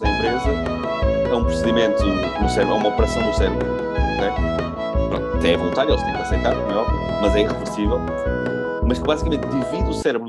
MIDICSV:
0, 0, Header, 1, 6, 480
1, 0, Start_track
1, 0, Key_signature, 4, "major"
1, 0, Tempo, 390371
1, 52, Time_signature, 5, 3, 24, 8
1, 12329, End_track
2, 0, Start_track
2, 0, Title_t, "Violin"
2, 0, Program_c, 0, 40
2, 63, Note_on_c, 0, 80, 127
2, 334, Note_on_c, 0, 78, 108
2, 353, Note_off_c, 0, 80, 0
2, 567, Note_on_c, 0, 76, 103
2, 586, Note_off_c, 0, 78, 0
2, 798, Note_off_c, 0, 76, 0
2, 805, Note_on_c, 0, 75, 81
2, 1032, Note_on_c, 0, 76, 98
2, 1050, Note_off_c, 0, 75, 0
2, 1259, Note_on_c, 0, 73, 108
2, 1278, Note_off_c, 0, 76, 0
2, 1535, Note_off_c, 0, 73, 0
2, 1544, Note_on_c, 0, 71, 93
2, 1645, Note_off_c, 0, 71, 0
2, 1777, Note_on_c, 0, 73, 94
2, 2472, Note_on_c, 0, 75, 112
2, 2490, Note_off_c, 0, 73, 0
2, 2751, Note_on_c, 0, 76, 97
2, 2770, Note_off_c, 0, 75, 0
2, 2896, Note_on_c, 0, 80, 66
2, 2914, Note_off_c, 0, 76, 0
2, 2971, Note_on_c, 0, 78, 102
2, 2989, Note_off_c, 0, 80, 0
2, 3206, Note_off_c, 0, 78, 0
2, 3213, Note_on_c, 0, 80, 95
2, 3444, Note_on_c, 0, 78, 93
2, 3462, Note_off_c, 0, 80, 0
2, 3665, Note_on_c, 0, 76, 116
2, 3683, Note_off_c, 0, 78, 0
2, 4171, Note_off_c, 0, 76, 0
2, 4176, Note_on_c, 0, 71, 91
2, 4264, Note_on_c, 0, 69, 80
2, 4282, Note_off_c, 0, 71, 0
2, 4350, Note_on_c, 0, 71, 88
2, 4368, Note_off_c, 0, 69, 0
2, 4853, Note_on_c, 0, 80, 106
2, 4872, Note_off_c, 0, 71, 0
2, 5159, Note_on_c, 0, 78, 90
2, 5177, Note_off_c, 0, 80, 0
2, 5358, Note_on_c, 0, 76, 94
2, 5377, Note_off_c, 0, 78, 0
2, 5620, Note_off_c, 0, 76, 0
2, 5643, Note_on_c, 0, 75, 76
2, 5740, Note_off_c, 0, 75, 0
2, 5870, Note_on_c, 0, 76, 80
2, 6066, Note_off_c, 0, 76, 0
2, 6086, Note_on_c, 0, 73, 99
2, 6271, Note_off_c, 0, 73, 0
2, 6283, Note_on_c, 0, 73, 53
2, 6364, Note_on_c, 0, 71, 85
2, 6382, Note_off_c, 0, 73, 0
2, 6581, Note_on_c, 0, 73, 104
2, 6600, Note_off_c, 0, 71, 0
2, 7282, Note_on_c, 0, 80, 122
2, 7300, Note_off_c, 0, 73, 0
2, 7568, Note_on_c, 0, 78, 97
2, 7586, Note_off_c, 0, 80, 0
2, 7784, Note_off_c, 0, 78, 0
2, 7790, Note_on_c, 0, 76, 96
2, 8043, Note_on_c, 0, 75, 69
2, 8061, Note_off_c, 0, 76, 0
2, 8105, Note_on_c, 0, 73, 68
2, 8123, Note_off_c, 0, 75, 0
2, 8226, Note_on_c, 0, 75, 81
2, 8244, Note_off_c, 0, 73, 0
2, 8481, Note_on_c, 0, 76, 100
2, 8499, Note_off_c, 0, 75, 0
2, 9450, Note_off_c, 0, 76, 0
2, 12329, End_track
3, 0, Start_track
3, 0, Title_t, "Accordion"
3, 0, Program_c, 1, 21
3, 59, Note_on_c, 1, 80, 89
3, 313, Note_off_c, 1, 80, 0
3, 328, Note_on_c, 1, 78, 78
3, 546, Note_on_c, 1, 76, 88
3, 558, Note_off_c, 1, 78, 0
3, 807, Note_off_c, 1, 76, 0
3, 815, Note_on_c, 1, 75, 84
3, 1020, Note_off_c, 1, 75, 0
3, 1025, Note_on_c, 1, 76, 86
3, 1245, Note_on_c, 1, 73, 77
3, 1252, Note_off_c, 1, 76, 0
3, 1528, Note_off_c, 1, 73, 0
3, 1565, Note_on_c, 1, 71, 64
3, 1661, Note_off_c, 1, 71, 0
3, 1777, Note_on_c, 1, 73, 82
3, 2421, Note_off_c, 1, 73, 0
3, 2468, Note_on_c, 1, 75, 76
3, 2727, Note_on_c, 1, 76, 81
3, 2742, Note_off_c, 1, 75, 0
3, 2905, Note_off_c, 1, 76, 0
3, 2915, Note_on_c, 1, 80, 57
3, 2964, Note_on_c, 1, 78, 94
3, 2970, Note_off_c, 1, 80, 0
3, 3215, Note_on_c, 1, 80, 84
3, 3221, Note_off_c, 1, 78, 0
3, 3425, Note_off_c, 1, 80, 0
3, 3477, Note_on_c, 1, 78, 76
3, 3682, Note_off_c, 1, 78, 0
3, 3698, Note_on_c, 1, 76, 70
3, 4187, Note_off_c, 1, 76, 0
3, 4200, Note_on_c, 1, 71, 73
3, 4257, Note_on_c, 1, 69, 73
3, 4274, Note_off_c, 1, 71, 0
3, 4355, Note_off_c, 1, 69, 0
3, 4387, Note_on_c, 1, 71, 72
3, 4864, Note_on_c, 1, 80, 85
3, 4883, Note_off_c, 1, 71, 0
3, 5143, Note_off_c, 1, 80, 0
3, 5146, Note_on_c, 1, 78, 72
3, 5374, Note_off_c, 1, 78, 0
3, 5386, Note_on_c, 1, 76, 80
3, 5628, Note_on_c, 1, 75, 80
3, 5634, Note_off_c, 1, 76, 0
3, 5728, Note_off_c, 1, 75, 0
3, 5858, Note_on_c, 1, 76, 70
3, 6060, Note_off_c, 1, 76, 0
3, 6085, Note_on_c, 1, 73, 81
3, 6265, Note_off_c, 1, 73, 0
3, 6283, Note_on_c, 1, 73, 48
3, 6334, Note_on_c, 1, 71, 67
3, 6344, Note_off_c, 1, 73, 0
3, 6568, Note_off_c, 1, 71, 0
3, 6568, Note_on_c, 1, 73, 85
3, 7246, Note_on_c, 1, 80, 83
3, 7267, Note_off_c, 1, 73, 0
3, 7525, Note_on_c, 1, 78, 70
3, 7533, Note_off_c, 1, 80, 0
3, 7741, Note_on_c, 1, 76, 83
3, 7763, Note_off_c, 1, 78, 0
3, 7992, Note_off_c, 1, 76, 0
3, 8004, Note_on_c, 1, 75, 94
3, 8065, Note_on_c, 1, 73, 77
3, 8097, Note_off_c, 1, 75, 0
3, 8167, Note_off_c, 1, 73, 0
3, 8176, Note_on_c, 1, 75, 83
3, 8461, Note_off_c, 1, 75, 0
3, 8465, Note_on_c, 1, 76, 72
3, 9442, Note_off_c, 1, 76, 0
3, 9662, Note_on_c, 1, 68, 75
3, 9937, Note_on_c, 1, 73, 88
3, 9946, Note_off_c, 1, 68, 0
3, 10150, Note_on_c, 1, 71, 95
3, 10172, Note_off_c, 1, 73, 0
3, 10802, Note_off_c, 1, 71, 0
3, 11481, Note_on_c, 1, 75, 79
3, 11709, Note_on_c, 1, 76, 86
3, 11727, Note_off_c, 1, 75, 0
3, 11943, Note_off_c, 1, 76, 0
3, 11955, Note_on_c, 1, 69, 79
3, 12329, Note_off_c, 1, 69, 0
3, 12329, End_track
4, 0, Start_track
4, 0, Title_t, "Hammered dulcimer"
4, 0, Program_c, 2, 15
4, 327, Note_on_c, 2, 52, 59
4, 327, Note_on_c, 2, 57, 50
4, 336, Note_on_c, 2, 61, 54
4, 339, Note_on_c, 2, 64, 67
4, 499, Note_off_c, 2, 57, 0
4, 504, Note_off_c, 2, 61, 0
4, 505, Note_off_c, 2, 64, 0
4, 796, Note_off_c, 2, 52, 0
4, 810, Note_on_c, 2, 52, 66
4, 815, Note_on_c, 2, 57, 59
4, 823, Note_on_c, 2, 61, 54
4, 828, Note_on_c, 2, 64, 77
4, 981, Note_off_c, 2, 57, 0
4, 985, Note_off_c, 2, 61, 0
4, 987, Note_off_c, 2, 64, 0
4, 1017, Note_off_c, 2, 52, 0
4, 1032, Note_on_c, 2, 52, 57
4, 1035, Note_on_c, 2, 57, 64
4, 1043, Note_on_c, 2, 61, 61
4, 1051, Note_on_c, 2, 64, 70
4, 1201, Note_off_c, 2, 57, 0
4, 1206, Note_off_c, 2, 61, 0
4, 1209, Note_off_c, 2, 64, 0
4, 1500, Note_off_c, 2, 52, 0
4, 1514, Note_on_c, 2, 52, 56
4, 1526, Note_on_c, 2, 61, 56
4, 1527, Note_on_c, 2, 57, 52
4, 1541, Note_on_c, 2, 64, 65
4, 1702, Note_off_c, 2, 61, 0
4, 1703, Note_off_c, 2, 57, 0
4, 1709, Note_off_c, 2, 64, 0
4, 1987, Note_off_c, 2, 52, 0
4, 2002, Note_on_c, 2, 52, 60
4, 2008, Note_on_c, 2, 57, 62
4, 2021, Note_on_c, 2, 61, 55
4, 2028, Note_on_c, 2, 64, 76
4, 2179, Note_off_c, 2, 57, 0
4, 2186, Note_off_c, 2, 61, 0
4, 2190, Note_off_c, 2, 64, 0
4, 2215, Note_off_c, 2, 52, 0
4, 2230, Note_on_c, 2, 52, 65
4, 2242, Note_on_c, 2, 57, 55
4, 2248, Note_on_c, 2, 61, 59
4, 2255, Note_on_c, 2, 64, 71
4, 2408, Note_off_c, 2, 57, 0
4, 2410, Note_off_c, 2, 61, 0
4, 2414, Note_off_c, 2, 64, 0
4, 2523, Note_off_c, 2, 52, 0
4, 2723, Note_on_c, 2, 56, 61
4, 2725, Note_on_c, 2, 52, 65
4, 2737, Note_on_c, 2, 59, 48
4, 2747, Note_on_c, 2, 64, 58
4, 2909, Note_off_c, 2, 59, 0
4, 2915, Note_off_c, 2, 64, 0
4, 3184, Note_off_c, 2, 52, 0
4, 3199, Note_off_c, 2, 56, 0
4, 3199, Note_on_c, 2, 52, 72
4, 3212, Note_on_c, 2, 56, 64
4, 3212, Note_on_c, 2, 59, 59
4, 3216, Note_on_c, 2, 64, 73
4, 3384, Note_off_c, 2, 59, 0
4, 3385, Note_off_c, 2, 64, 0
4, 3413, Note_off_c, 2, 52, 0
4, 3417, Note_off_c, 2, 56, 0
4, 3424, Note_on_c, 2, 52, 65
4, 3432, Note_on_c, 2, 56, 56
4, 3436, Note_on_c, 2, 59, 55
4, 3441, Note_on_c, 2, 64, 70
4, 3605, Note_off_c, 2, 59, 0
4, 3609, Note_off_c, 2, 64, 0
4, 3917, Note_off_c, 2, 52, 0
4, 3930, Note_off_c, 2, 56, 0
4, 3932, Note_on_c, 2, 52, 60
4, 3945, Note_on_c, 2, 56, 56
4, 3957, Note_on_c, 2, 59, 54
4, 3962, Note_on_c, 2, 64, 64
4, 4121, Note_off_c, 2, 59, 0
4, 4124, Note_off_c, 2, 64, 0
4, 4387, Note_off_c, 2, 52, 0
4, 4396, Note_off_c, 2, 56, 0
4, 4402, Note_on_c, 2, 52, 62
4, 4411, Note_on_c, 2, 56, 64
4, 4419, Note_on_c, 2, 59, 57
4, 4431, Note_on_c, 2, 64, 74
4, 4589, Note_off_c, 2, 59, 0
4, 4595, Note_off_c, 2, 64, 0
4, 4632, Note_off_c, 2, 56, 0
4, 4633, Note_off_c, 2, 52, 0
4, 4647, Note_on_c, 2, 56, 57
4, 4648, Note_on_c, 2, 52, 64
4, 4661, Note_on_c, 2, 59, 53
4, 4664, Note_on_c, 2, 64, 65
4, 4821, Note_off_c, 2, 59, 0
4, 4822, Note_off_c, 2, 64, 0
4, 4931, Note_off_c, 2, 52, 0
4, 4931, Note_off_c, 2, 56, 0
4, 5125, Note_on_c, 2, 52, 63
4, 5127, Note_on_c, 2, 57, 61
4, 5135, Note_on_c, 2, 61, 52
4, 5149, Note_on_c, 2, 64, 59
4, 5308, Note_off_c, 2, 57, 0
4, 5312, Note_off_c, 2, 61, 0
4, 5318, Note_off_c, 2, 64, 0
4, 5587, Note_off_c, 2, 52, 0
4, 5602, Note_on_c, 2, 52, 64
4, 5615, Note_on_c, 2, 57, 64
4, 5627, Note_on_c, 2, 61, 61
4, 5628, Note_on_c, 2, 64, 65
4, 5787, Note_off_c, 2, 57, 0
4, 5794, Note_off_c, 2, 61, 0
4, 5794, Note_off_c, 2, 64, 0
4, 5835, Note_off_c, 2, 52, 0
4, 5850, Note_on_c, 2, 52, 63
4, 5863, Note_on_c, 2, 57, 54
4, 5874, Note_on_c, 2, 64, 69
4, 5876, Note_on_c, 2, 61, 57
4, 6022, Note_off_c, 2, 57, 0
4, 6027, Note_off_c, 2, 64, 0
4, 6029, Note_off_c, 2, 61, 0
4, 6327, Note_off_c, 2, 52, 0
4, 6342, Note_on_c, 2, 52, 54
4, 6356, Note_on_c, 2, 57, 57
4, 6360, Note_on_c, 2, 61, 54
4, 6370, Note_on_c, 2, 64, 66
4, 6523, Note_off_c, 2, 57, 0
4, 6524, Note_off_c, 2, 61, 0
4, 6529, Note_off_c, 2, 64, 0
4, 6807, Note_off_c, 2, 52, 0
4, 6822, Note_on_c, 2, 52, 66
4, 6833, Note_on_c, 2, 57, 57
4, 6842, Note_on_c, 2, 61, 57
4, 6845, Note_on_c, 2, 64, 69
4, 6996, Note_off_c, 2, 57, 0
4, 7001, Note_off_c, 2, 61, 0
4, 7002, Note_off_c, 2, 64, 0
4, 7024, Note_off_c, 2, 52, 0
4, 7038, Note_on_c, 2, 52, 64
4, 7042, Note_on_c, 2, 57, 58
4, 7053, Note_on_c, 2, 61, 57
4, 7060, Note_on_c, 2, 64, 65
4, 7211, Note_off_c, 2, 57, 0
4, 7217, Note_off_c, 2, 61, 0
4, 7220, Note_off_c, 2, 64, 0
4, 7331, Note_off_c, 2, 52, 0
4, 7533, Note_on_c, 2, 52, 55
4, 7538, Note_on_c, 2, 56, 54
4, 7550, Note_on_c, 2, 59, 59
4, 7560, Note_on_c, 2, 64, 73
4, 7718, Note_off_c, 2, 59, 0
4, 7723, Note_off_c, 2, 64, 0
4, 7999, Note_off_c, 2, 52, 0
4, 8013, Note_off_c, 2, 56, 0
4, 8014, Note_on_c, 2, 52, 75
4, 8027, Note_on_c, 2, 56, 62
4, 8030, Note_on_c, 2, 59, 55
4, 8042, Note_on_c, 2, 64, 75
4, 8193, Note_off_c, 2, 59, 0
4, 8200, Note_off_c, 2, 64, 0
4, 8214, Note_off_c, 2, 56, 0
4, 8216, Note_off_c, 2, 52, 0
4, 8230, Note_on_c, 2, 56, 60
4, 8231, Note_on_c, 2, 52, 68
4, 8237, Note_on_c, 2, 59, 62
4, 8244, Note_on_c, 2, 64, 66
4, 8408, Note_off_c, 2, 59, 0
4, 8411, Note_off_c, 2, 64, 0
4, 8707, Note_off_c, 2, 52, 0
4, 8709, Note_off_c, 2, 56, 0
4, 8722, Note_on_c, 2, 52, 57
4, 8724, Note_on_c, 2, 56, 61
4, 8732, Note_on_c, 2, 59, 52
4, 8737, Note_on_c, 2, 64, 66
4, 8908, Note_off_c, 2, 59, 0
4, 8910, Note_off_c, 2, 64, 0
4, 9184, Note_off_c, 2, 52, 0
4, 9189, Note_off_c, 2, 56, 0
4, 9198, Note_on_c, 2, 52, 71
4, 9204, Note_on_c, 2, 56, 70
4, 9214, Note_on_c, 2, 59, 70
4, 9220, Note_on_c, 2, 64, 93
4, 9384, Note_off_c, 2, 59, 0
4, 9387, Note_off_c, 2, 64, 0
4, 9399, Note_off_c, 2, 52, 0
4, 9403, Note_off_c, 2, 56, 0
4, 9413, Note_on_c, 2, 52, 81
4, 9418, Note_on_c, 2, 56, 65
4, 9434, Note_on_c, 2, 59, 64
4, 9438, Note_on_c, 2, 64, 82
4, 9604, Note_off_c, 2, 59, 0
4, 9606, Note_off_c, 2, 64, 0
4, 9725, Note_off_c, 2, 56, 0
4, 9726, Note_off_c, 2, 52, 0
4, 9923, Note_on_c, 2, 52, 46
4, 9925, Note_on_c, 2, 56, 45
4, 9933, Note_on_c, 2, 59, 53
4, 9942, Note_on_c, 2, 64, 66
4, 10106, Note_off_c, 2, 59, 0
4, 10111, Note_off_c, 2, 64, 0
4, 10397, Note_off_c, 2, 52, 0
4, 10401, Note_off_c, 2, 56, 0
4, 10411, Note_on_c, 2, 52, 63
4, 10416, Note_on_c, 2, 56, 55
4, 10429, Note_on_c, 2, 59, 57
4, 10435, Note_on_c, 2, 64, 65
4, 10589, Note_off_c, 2, 59, 0
4, 10592, Note_off_c, 2, 64, 0
4, 10598, Note_off_c, 2, 52, 0
4, 10604, Note_off_c, 2, 56, 0
4, 10612, Note_on_c, 2, 52, 55
4, 10619, Note_on_c, 2, 56, 49
4, 10626, Note_on_c, 2, 59, 56
4, 10634, Note_on_c, 2, 64, 62
4, 10798, Note_off_c, 2, 59, 0
4, 10802, Note_off_c, 2, 64, 0
4, 11072, Note_off_c, 2, 52, 0
4, 11084, Note_off_c, 2, 56, 0
4, 11086, Note_on_c, 2, 52, 58
4, 11098, Note_on_c, 2, 56, 62
4, 11107, Note_on_c, 2, 59, 54
4, 11113, Note_on_c, 2, 64, 68
4, 11290, Note_off_c, 2, 59, 0
4, 11294, Note_off_c, 2, 64, 0
4, 11568, Note_off_c, 2, 52, 0
4, 11574, Note_off_c, 2, 56, 0
4, 11583, Note_on_c, 2, 52, 55
4, 11589, Note_on_c, 2, 56, 53
4, 11602, Note_on_c, 2, 59, 63
4, 11605, Note_on_c, 2, 64, 66
4, 11773, Note_off_c, 2, 59, 0
4, 11773, Note_off_c, 2, 64, 0
4, 11779, Note_off_c, 2, 52, 0
4, 11788, Note_off_c, 2, 56, 0
4, 11794, Note_on_c, 2, 52, 55
4, 11803, Note_on_c, 2, 56, 59
4, 11809, Note_on_c, 2, 59, 62
4, 11826, Note_on_c, 2, 64, 67
4, 11986, Note_off_c, 2, 59, 0
4, 11994, Note_off_c, 2, 64, 0
4, 12114, Note_off_c, 2, 52, 0
4, 12114, Note_off_c, 2, 56, 0
4, 12329, End_track
5, 0, Start_track
5, 0, Title_t, "Tuba"
5, 0, Program_c, 3, 58
5, 71, Note_on_c, 3, 33, 80
5, 369, Note_off_c, 3, 33, 0
5, 577, Note_on_c, 3, 40, 90
5, 991, Note_off_c, 3, 40, 0
5, 1266, Note_on_c, 3, 33, 84
5, 1567, Note_off_c, 3, 33, 0
5, 1767, Note_on_c, 3, 40, 96
5, 2185, Note_off_c, 3, 40, 0
5, 2458, Note_on_c, 3, 28, 93
5, 2763, Note_off_c, 3, 28, 0
5, 2953, Note_on_c, 3, 35, 105
5, 3376, Note_off_c, 3, 35, 0
5, 3681, Note_on_c, 3, 28, 93
5, 3980, Note_off_c, 3, 28, 0
5, 4165, Note_on_c, 3, 35, 96
5, 4585, Note_off_c, 3, 35, 0
5, 4879, Note_on_c, 3, 33, 84
5, 5179, Note_off_c, 3, 33, 0
5, 5390, Note_on_c, 3, 40, 94
5, 5803, Note_off_c, 3, 40, 0
5, 6078, Note_on_c, 3, 33, 87
5, 6378, Note_off_c, 3, 33, 0
5, 6562, Note_on_c, 3, 40, 100
5, 6983, Note_off_c, 3, 40, 0
5, 7269, Note_on_c, 3, 28, 89
5, 7571, Note_off_c, 3, 28, 0
5, 7753, Note_on_c, 3, 35, 97
5, 8175, Note_off_c, 3, 35, 0
5, 8463, Note_on_c, 3, 28, 93
5, 8766, Note_off_c, 3, 28, 0
5, 8956, Note_on_c, 3, 35, 83
5, 9377, Note_off_c, 3, 35, 0
5, 9650, Note_on_c, 3, 40, 71
5, 9955, Note_off_c, 3, 40, 0
5, 10150, Note_on_c, 3, 35, 94
5, 10571, Note_off_c, 3, 35, 0
5, 10848, Note_on_c, 3, 40, 86
5, 11152, Note_off_c, 3, 40, 0
5, 11351, Note_on_c, 3, 35, 91
5, 11769, Note_off_c, 3, 35, 0
5, 12040, Note_on_c, 3, 33, 80
5, 12329, Note_off_c, 3, 33, 0
5, 12329, End_track
6, 0, Start_track
6, 0, Title_t, "Davul"
6, 49, Note_on_c, 9, 43, 93
6, 172, Note_off_c, 9, 43, 0
6, 191, Note_on_c, 9, 37, 21
6, 314, Note_off_c, 9, 37, 0
6, 316, Note_on_c, 9, 37, 63
6, 439, Note_off_c, 9, 37, 0
6, 547, Note_on_c, 9, 43, 87
6, 670, Note_off_c, 9, 43, 0
6, 816, Note_on_c, 9, 37, 83
6, 939, Note_off_c, 9, 37, 0
6, 1028, Note_on_c, 9, 37, 58
6, 1151, Note_off_c, 9, 37, 0
6, 1171, Note_on_c, 9, 37, 25
6, 1257, Note_on_c, 9, 43, 105
6, 1294, Note_off_c, 9, 37, 0
6, 1380, Note_off_c, 9, 43, 0
6, 1403, Note_on_c, 9, 37, 22
6, 1526, Note_off_c, 9, 37, 0
6, 1540, Note_on_c, 9, 37, 56
6, 1663, Note_off_c, 9, 37, 0
6, 1742, Note_on_c, 9, 43, 93
6, 1865, Note_off_c, 9, 43, 0
6, 2013, Note_on_c, 9, 37, 66
6, 2136, Note_off_c, 9, 37, 0
6, 2233, Note_on_c, 9, 37, 55
6, 2355, Note_off_c, 9, 37, 0
6, 2355, Note_on_c, 9, 37, 25
6, 2450, Note_on_c, 9, 43, 96
6, 2478, Note_off_c, 9, 37, 0
6, 2573, Note_off_c, 9, 43, 0
6, 2597, Note_on_c, 9, 37, 23
6, 2720, Note_off_c, 9, 37, 0
6, 2743, Note_on_c, 9, 37, 66
6, 2866, Note_off_c, 9, 37, 0
6, 2964, Note_on_c, 9, 43, 84
6, 3087, Note_off_c, 9, 43, 0
6, 3226, Note_on_c, 9, 37, 84
6, 3349, Note_off_c, 9, 37, 0
6, 3453, Note_on_c, 9, 37, 71
6, 3565, Note_off_c, 9, 37, 0
6, 3565, Note_on_c, 9, 37, 30
6, 3669, Note_on_c, 9, 43, 110
6, 3688, Note_off_c, 9, 37, 0
6, 3792, Note_off_c, 9, 43, 0
6, 3806, Note_on_c, 9, 37, 26
6, 3929, Note_off_c, 9, 37, 0
6, 3938, Note_on_c, 9, 37, 70
6, 4050, Note_off_c, 9, 37, 0
6, 4050, Note_on_c, 9, 37, 27
6, 4147, Note_on_c, 9, 43, 104
6, 4173, Note_off_c, 9, 37, 0
6, 4270, Note_off_c, 9, 43, 0
6, 4298, Note_on_c, 9, 37, 28
6, 4421, Note_off_c, 9, 37, 0
6, 4434, Note_on_c, 9, 37, 81
6, 4557, Note_off_c, 9, 37, 0
6, 4657, Note_on_c, 9, 37, 54
6, 4780, Note_off_c, 9, 37, 0
6, 4891, Note_on_c, 9, 43, 106
6, 5014, Note_off_c, 9, 43, 0
6, 5032, Note_on_c, 9, 37, 30
6, 5148, Note_off_c, 9, 37, 0
6, 5148, Note_on_c, 9, 37, 62
6, 5271, Note_off_c, 9, 37, 0
6, 5382, Note_on_c, 9, 43, 86
6, 5505, Note_off_c, 9, 43, 0
6, 5637, Note_on_c, 9, 37, 84
6, 5760, Note_off_c, 9, 37, 0
6, 5971, Note_on_c, 9, 37, 25
6, 6082, Note_on_c, 9, 43, 100
6, 6094, Note_off_c, 9, 37, 0
6, 6205, Note_off_c, 9, 43, 0
6, 6215, Note_on_c, 9, 37, 22
6, 6338, Note_off_c, 9, 37, 0
6, 6344, Note_on_c, 9, 37, 64
6, 6467, Note_off_c, 9, 37, 0
6, 6558, Note_on_c, 9, 43, 78
6, 6681, Note_off_c, 9, 43, 0
6, 6820, Note_on_c, 9, 37, 63
6, 6943, Note_off_c, 9, 37, 0
6, 7038, Note_on_c, 9, 37, 67
6, 7151, Note_off_c, 9, 37, 0
6, 7151, Note_on_c, 9, 37, 29
6, 7255, Note_on_c, 9, 43, 100
6, 7274, Note_off_c, 9, 37, 0
6, 7378, Note_off_c, 9, 43, 0
6, 7409, Note_on_c, 9, 37, 24
6, 7532, Note_off_c, 9, 37, 0
6, 7558, Note_on_c, 9, 37, 68
6, 7681, Note_off_c, 9, 37, 0
6, 7760, Note_on_c, 9, 43, 96
6, 7883, Note_off_c, 9, 43, 0
6, 8011, Note_on_c, 9, 37, 72
6, 8134, Note_off_c, 9, 37, 0
6, 8232, Note_on_c, 9, 37, 59
6, 8349, Note_off_c, 9, 37, 0
6, 8349, Note_on_c, 9, 37, 26
6, 8457, Note_on_c, 9, 43, 97
6, 8472, Note_off_c, 9, 37, 0
6, 8580, Note_off_c, 9, 43, 0
6, 8580, Note_on_c, 9, 37, 24
6, 8702, Note_off_c, 9, 37, 0
6, 8718, Note_on_c, 9, 37, 53
6, 8841, Note_off_c, 9, 37, 0
6, 8844, Note_on_c, 9, 37, 25
6, 8942, Note_on_c, 9, 43, 89
6, 8967, Note_off_c, 9, 37, 0
6, 9065, Note_off_c, 9, 43, 0
6, 9089, Note_on_c, 9, 37, 25
6, 9212, Note_off_c, 9, 37, 0
6, 9226, Note_on_c, 9, 37, 74
6, 9336, Note_off_c, 9, 37, 0
6, 9336, Note_on_c, 9, 37, 24
6, 9432, Note_off_c, 9, 37, 0
6, 9432, Note_on_c, 9, 37, 53
6, 9533, Note_off_c, 9, 37, 0
6, 9533, Note_on_c, 9, 37, 29
6, 9652, Note_on_c, 9, 43, 95
6, 9656, Note_off_c, 9, 37, 0
6, 9775, Note_off_c, 9, 43, 0
6, 9931, Note_on_c, 9, 37, 56
6, 10054, Note_off_c, 9, 37, 0
6, 10159, Note_on_c, 9, 43, 75
6, 10282, Note_off_c, 9, 43, 0
6, 10406, Note_on_c, 9, 37, 75
6, 10514, Note_off_c, 9, 37, 0
6, 10514, Note_on_c, 9, 37, 23
6, 10637, Note_off_c, 9, 37, 0
6, 10850, Note_on_c, 9, 43, 107
6, 10973, Note_off_c, 9, 43, 0
6, 11129, Note_on_c, 9, 37, 61
6, 11252, Note_off_c, 9, 37, 0
6, 11339, Note_on_c, 9, 43, 88
6, 11462, Note_off_c, 9, 43, 0
6, 11593, Note_on_c, 9, 37, 65
6, 11710, Note_off_c, 9, 37, 0
6, 11710, Note_on_c, 9, 37, 23
6, 11827, Note_off_c, 9, 37, 0
6, 11827, Note_on_c, 9, 37, 53
6, 11950, Note_off_c, 9, 37, 0
6, 12057, Note_on_c, 9, 43, 95
6, 12180, Note_off_c, 9, 43, 0
6, 12329, End_track
0, 0, End_of_file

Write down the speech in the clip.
da empresa a um procedimento no cérebro, a uma operação no cérebro, ok? Pronto, é voluntário, eles têm que aceitar, como é óbvio, mas é irreversível, mas que basicamente divide o cérebro